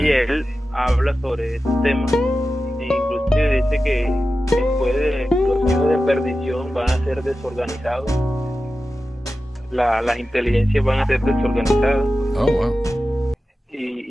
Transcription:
0.00 0.83 G1 medium
0.00 0.86 A#3 soft
0.00 0.87 B3 soft
0.00 0.87 D#4 soft
0.00 0.87 F4 medium
0.87 3.24 C2 medium
0.87 brush sweep soft
0.87 snare soft
1.65 5.66 C3 soft
1.65 5.66 A#3 soft
1.65 5.67 D#4 soft
1.65 5.67 G4 soft
2.07 brush sweep soft
2.07 snare soft
2.07 hi-hat pedal soft
2.13 2.90 C5 medium
2.90 3.31 C#5 medium
3.27 5.63 G1 medium
3.27 brush sweep soft
3.32 4.52 D#5 medium
4.05 5.66 C4 soft
4.05 5.68 F4 soft
4.47 brush sweep soft
4.47 snare soft
4.47 hi-hat pedal soft
4.52 5.31 C5 medium
5.31 7.64 G4 medium
5.62 10.42 B3 soft
5.62 8.04 C#4 soft
5.67 6.82 D#2 medium
5.67 10.46 F#5 soft
5.67 brush sweep soft
5.67 snare soft
5.73 10.48 G4 medium
6.87 8.02 D2 medium
6.87 brush sweep soft
6.87 snare soft
6.87 hi-hat pedal soft
7.67 snare soft
8.05 10.41 B1 medium
8.05 10.45 C#4 soft
8.05 10.45 D#4 soft
8.05 10.46 F#4 soft
8.05 brush sweep soft
8.05 snare soft
9.26 brush sweep soft
9.26 snare soft
9.26 hi-hat pedal soft
10.06 snare soft
10.46 11.61 G#1 medium
10.46 brush sweep soft
11.22 13.34 A#3 soft
11.22 13.34 C4 soft
11.22 13.34 D#4 soft
11.27 13.34 G5 medium
11.65 12.80 G1 medium
11.65 brush sweep soft
11.65 snare soft
11.65 hi-hat pedal soft
11.70 12.47 G#4 medium
12.47 13.34 A#4 medium
12.84 13.34 C2 medium
12.84 brush sweep soft
12.84 snare soft

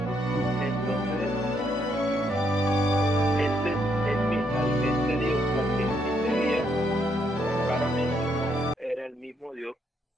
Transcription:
0.06 1.57 B1 medium
0.06 1.57 B2 medium
0.06 0.76 F#3 medium
0.06 0.45 B3 medium
0.06 0.44 B3 soft
0.06 0.81 D4 medium
0.06 0.79 D4 soft
0.06 2.27 F#4 medium
0.06 0.77 F#4 medium
0.06 0.77 B4 medium
0.06 1.28 D5 medium
0.06 0.77 F#5 medium
0.44 0.81 A3 medium
0.44 1.31 D4 medium
0.80 1.18 G3 medium
0.80 2.29 B3 medium
0.80 1.56 D4 medium
0.80 2.29 D4 soft
0.80 1.22 G4 medium
0.80 1.18 B4 medium
0.80 1.18 G5 medium
1.18 1.56 A3 medium
1.18 1.61 A4 medium
1.18 1.57 C#5 medium
1.18 1.56 A5 medium
1.55 2.30 A1 medium
1.55 2.29 A2 medium
1.55 1.93 B3 medium
1.55 2.31 C#4 medium
1.55 1.95 D5 medium
1.55 2.31 E5 medium
1.55 1.94 B5 medium
1.60 1.95 B4 medium
1.93 2.30 C#4 medium
1.93 2.32 C#5 medium
1.93 2.31 E5 medium
1.93 2.30 C#6 medium
2.29 3.76 G1 medium
2.29 3.76 G2 medium
2.29 3.03 B3 medium
2.29 2.66 B3 medium
2.29 4.08 D4 medium
2.29 3.02 G4 medium
2.29 2.68 D5 medium
2.29 4.12 D5 medium
2.29 4.13 G5 medium
2.29 4.09 D6 medium
2.66 3.73 B3 medium
2.66 3.04 C#5 medium
3.02 3.38 A3 medium
3.02 3.75 E4 medium
3.02 3.74 G4 medium
3.02 5.16 D5 medium
3.39 3.76 G3 medium
3.74 4.48 A1 medium
3.74 4.48 A2 medium
3.74 4.48 G3 medium
3.74 4.47 B3 medium
3.74 4.47 D4 medium
3.74 4.49 E4 medium
4.47 5.88 B1 medium
4.47 5.89 B2 medium
4.47 5.15 D3 medium
4.47 5.18 A3 medium
4.47 5.21 B3 medium
4.47 5.15 D4 medium
4.47 4.84 D4 medium
4.47 5.18 D4 medium
4.47 4.82 F#4 medium
4.47 5.15 F#4 medium
4.47 5.15 D5 medium
4.83 5.19 F#4 medium
5.17 5.55 F#3 medium
5.17 5.89 A3 medium
5.17 5.90 B3 medium
5.17 6.63 D4 medium
5.17 5.55 F#4 medium
5.17 6.63 F#4 medium
5.17 5.55 A4 medium
5.17 5.89 D5 medium
5.17 5.55 F#5 medium
5.54 5.91 G3 medium
5.54 5.88 G4 medium
5.54 5.92 B4 medium
5.54 5.91 G5 medium
5.88 6.65 D2 medium
5.88 6.65 F#3 medium
5.88 6.63 A3 medium
5.88 6.28 A3 medium
5.88 6.26 A4 medium
5.88 6.66 C#5 medium
5.88 6.27 D5 medium
5.88 6.27 A5 medium
6.27 6.65 B3 medium
6.27 6.64 B4 medium
6.27 6.65 D5 medium
6.27 6.66 B5 medium
6.64 8.74 E1 medium
6.64 8.74 E2 medium
6.64 7.38 G3 medium
6.64 7.39 G3 medium
6.64 7.37 B3 medium
6.64 7.13 B3 medium
6.64 7.02 D4 medium
6.64 7.00 E4 medium
6.64 7.41 G4 medium
6.64 7.02 B4 medium
6.64 7.39 B4 medium
6.64 7.37 G5 medium
7.01 8.12 E4 medium
7.01 7.38 E5 medium
7.37 8.12 F#3 medium
7.37 7.76 A3 medium
7.37 8.09 B3 medium
7.37 8.12 D4 medium
7.37 8.11 A4 medium
7.37 7.76 A4 medium
7.37 7.75 C#5 medium
7.37 7.86 D5 medium
7.37 7.75 A5 medium
7.74 8.12 B3 medium
7.74 8.13 B4 medium
7.74 8.13 D5 medium
7.74 8.13 B5 medium
8.11 8.74 E3 medium
8.11 8.74 A3 medium
8.11 8.50 C#4 medium
8.11 8.74 E4 medium
8.11 8.74 G4 medium
8.11 8.51 C#5 medium
8.11 8.74 E5 soft
8.11 8.50 E5 medium
8.11 8.49 C#6 medium
8.49 8.74 D4 medium
8.49 8.74 D5 medium
8.49 8.74 F#5 medium
8.49 8.74 D6 medium

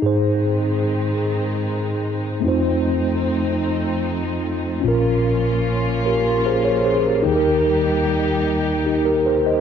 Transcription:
0.00 2.40 G#2 soft
0.00 2.41 D#3 soft
0.00 2.40 G#3 soft
0.00 2.40 C4 soft
0.00 2.38 D#4 soft
0.00 2.40 D#4 soft
0.00 2.40 G#4 soft
0.06 2.42 C5 medium
2.40 4.81 F2 soft
2.40 7.21 F3 medium
2.40 4.79 A3 soft
2.40 4.82 A3 soft
2.40 4.80 C4 soft
2.40 4.82 C4 soft
2.40 4.82 D#4 medium
2.40 4.81 D#4 soft
2.46 4.82 F4 soft
2.46 4.83 C5 soft
4.81 7.21 A#1 medium
4.81 7.21 A#2 soft
4.81 9.60 A#3 soft
4.81 7.19 C#4 soft
4.81 7.22 C#4 soft
4.81 7.22 F4 medium
4.81 7.21 F4 soft
4.88 6.04 A#4 medium
6.06 6.44 G4 soft
6.06 6.43 A#4 soft
6.46 6.65 G#4 soft
6.46 6.64 C5 soft
6.65 6.85 A#4 soft
6.65 6.84 C#5 soft
6.85 7.04 G#4 soft
6.85 7.04 C5 soft
7.06 7.25 G4 soft
7.06 7.35 A#4 soft
7.22 9.60 D#2 medium
7.22 9.60 D#3 soft
7.22 9.60 G3 medium
7.22 8.80 D#4 medium
7.22 9.60 D#4 soft
7.22 9.60 G4 medium
7.22 8.82 G4 soft
7.29 7.34 G#4 soft
7.36 8.87 A#4 medium
8.86 9.04 D#4 soft
8.86 9.04 G4 soft
9.05 9.24 G4 soft
9.05 9.24 A#4 medium
9.26 9.45 C5 soft
9.46 9.60 C5 soft
9.46 9.60 D#5 soft

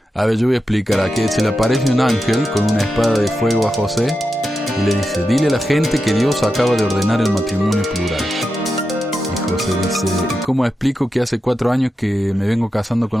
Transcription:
0.92 2.07 D#3 medium
0.92 2.07 G3 medium
0.92 2.07 A#3 medium
0.92 2.08 D#4 medium
0.92 closed hi-hat medium
1.16 closed hi-hat medium
1.28 1.37 D#5 medium
1.28 closed hi-hat soft
1.40 1.58 C5 medium
1.40 closed hi-hat medium
1.63 closed hi-hat medium
1.75 closed hi-hat soft
1.87 closed hi-hat medium
1.98 2.16 A#4 medium
2.09 2.77 D#3 medium
2.09 2.77 G3 medium
2.09 2.78 A#3 medium
2.09 2.78 D#4 medium
2.09 closed hi-hat medium
2.22 closed hi-hat soft
2.33 2.41 A#4 medium
2.33 closed hi-hat medium
2.45 2.53 A#4 medium
2.45 closed hi-hat soft
2.57 closed hi-hat medium
2.69 closed hi-hat medium
2.79 4.41 D3 medium
2.79 4.41 F3 medium
2.79 4.42 A#3 medium
2.79 4.42 D4 medium
2.79 closed hi-hat medium
3.04 closed hi-hat medium
3.15 3.25 C5 medium
3.15 closed hi-hat soft
3.27 3.74 F5 medium
3.27 closed hi-hat medium
3.51 closed hi-hat medium
3.62 closed hi-hat soft
3.74 closed hi-hat medium
3.97 closed hi-hat medium
4.09 4.72 F5 medium
4.09 closed hi-hat soft
4.21 closed hi-hat medium
4.33 closed hi-hat soft
4.43 4.64 D3 medium
4.43 4.64 F3 medium
4.43 4.64 A#3 medium
4.43 4.64 D4 loud
4.43 closed hi-hat medium
4.56 closed hi-hat soft
4.66 5.81 D#3 medium
4.66 5.82 G3 medium
4.66 5.82 C4 medium
4.66 5.83 D4 medium
4.66 closed hi-hat medium
4.91 closed hi-hat medium
5.03 5.12 D#5 medium
5.03 closed hi-hat soft
5.14 5.33 C5 medium
5.14 closed hi-hat medium
5.38 closed hi-hat medium
5.50 closed hi-hat soft
5.61 closed hi-hat medium
5.73 5.91 A#4 medium
5.84 6.52 D#3 medium
5.84 6.52 G3 medium
5.84 6.53 C4 medium
5.84 6.53 D4 medium
5.84 closed hi-hat medium
5.96 closed hi-hat soft
6.08 6.27 A#4 medium
6.08 closed hi-hat medium
6.20 closed hi-hat soft
6.32 6.39 G4 medium
6.32 closed hi-hat medium
6.43 6.51 G4 medium
6.43 closed hi-hat soft
6.54 8.16 D#3 medium
6.54 8.16 G#3 medium
6.54 8.17 C4 medium
6.54 8.17 D#4 medium
6.54 closed hi-hat medium
6.67 closed hi-hat soft
6.79 closed hi-hat medium
6.90 closed hi-hat soft
7.02 closed hi-hat medium
7.25 7.44 G4 medium
7.25 closed hi-hat medium
7.37 closed hi-hat soft
7.49 closed hi-hat medium
7.49 reverse cymbal medium
7.61 7.70 G4 medium
7.72 7.80 A#4 medium
7.72 closed hi-hat medium
7.84 7.92 A#4 medium
7.84 closed hi-hat soft
7.96 closed hi-hat medium
8.07 closed hi-hat soft
8.19 8.40 D#3 medium
8.19 8.40 G#3 medium
8.19 8.40 C4 medium
8.19 8.40 D#4 medium
8.19 closed hi-hat medium
8.31 closed hi-hat soft
8.41 9.56 D#3 medium
8.41 9.57 G3 medium
8.41 8.75 G3 medium
8.41 8.75 A#3 medium
8.41 9.57 A#3 medium
8.41 8.75 D#4 medium
8.41 9.58 D#4 medium
8.41 8.75 A#4 medium
8.41 8.75 D#5 medium
8.41 8.75 D#6 medium
8.41 closed hi-hat medium
8.41 riser medium
8.41 cabasa soft
8.54 closed hi-hat soft
8.66 open hi-hat medium
8.66 cabasa medium
8.78 8.97 G3 medium
8.78 8.97 D#4 medium
8.78 8.87 D#5 medium
8.78 8.97 F6 medium
8.78 closed hi-hat soft
8.78 cabasa soft
8.90 9.08 C5 medium
8.90 closed hi-hat medium
8.90 cabasa soft
9.01 closed hi-hat soft
9.13 9.57 G3 medium
9.13 9.57 A#3 medium
9.13 9.57 D#4 medium
9.13 9.57 A#4 medium
9.13 9.57 C5 medium
9.13 9.57 C6 medium
9.13 open hi-hat medium
9.13 cabasa medium
9.25 closed hi-hat soft
9.25 cabasa soft
9.36 closed hi-hat medium
9.36 cabasa soft
9.48 9.66 A#4 medium
9.48 closed hi-hat soft
9.59 10.27 D#3 medium
9.59 10.27 G3 medium
9.59 9.92 G3 medium
9.59 9.92 A#3 medium
9.59 10.28 A#3 medium
9.59 9.92 D#4 medium
9.59 10.28 D#4 loud
9.59 9.92 A#4 medium
9.59 9.92 D#5 medium
9.59 9.92 D#6 medium
9.59 open hi-hat medium
9.59 cabasa medium
9.72 closed hi-hat soft
9.72 cabasa soft
9.72 high woodblock medium
9.83 9.91 A#4 medium
9.83 closed hi-hat medium
9.83 cabasa soft
9.95 10.27 G3 medium
9.95 10.27 A#3 medium
9.95 10.27 D#4 medium
9.95 10.03 A#4 medium
9.95 10.27 A#4 medium
9.95 10.27 D#5 loud
9.95 10.27 D#6 loud
9.95 closed hi-hat soft
9.95 high woodblock medium
10.07 open hi-hat medium
10.07 cabasa medium
10.18 closed hi-hat medium
10.18 cabasa soft
10.18 high woodblock medium
10.29 10.45 D3 medium
10.29 10.45 F3 medium
10.29 10.45 A#3 medium
10.29 10.45 D4 medium
10.29 10.45 A#4 medium
10.29 10.45 D5 medium
10.29 10.45 D6 medium
10.29 closed hi-hat medium
10.29 cabasa soft
10.42 closed hi-hat soft

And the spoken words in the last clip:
A ver, yo voy a explicar. Aquí se le aparece un ángel con una espada de fuego a José y le dice, dile a la gente que Dios acaba de ordenar el matrimonio plural. Y José dice, ¿y cómo explico que hace cuatro años que me vengo casando con